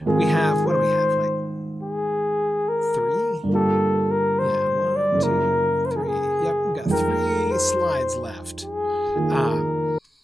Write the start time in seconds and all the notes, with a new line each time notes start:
0.06 G#2 D#3 C4 F4 G#4 A#4
0.67 C5
1.82 G#4
2.69 A#4
3.44 G2 D3
3.49 A#3 F4
3.55 G4 A4
4.11 A#4
4.39 C5
4.96 D5
5.12 F#2 C#3
5.18 A#3 E4
5.23 G#4 A#4
5.86 C5
5.91 A#4
5.96 G#4
6.03 A#4
6.08 G#4
6.86 F2 F3 G#3
6.90 D#4 A#4 G5
7.51 C5
8.63 G#4
9.15 D#3 A#3 F4 G#4
9.48 A#4